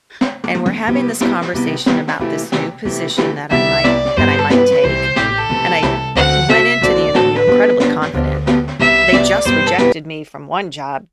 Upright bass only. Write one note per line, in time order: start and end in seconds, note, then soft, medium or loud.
3.51 4.04 C2 medium
4.17 4.70 G2 medium
4.83 5.10 C2 medium
5.16 5.44 A1 medium
5.49 5.77 B1 medium
5.82 6.10 C2 medium
6.15 6.42 D2 loud
6.49 6.77 C2 medium
6.81 7.09 B1 medium
7.15 7.43 A1 medium
7.47 8.00 G1 medium
8.13 8.66 D2 medium
8.79 9.32 C2 medium
9.46 9.92 G2 medium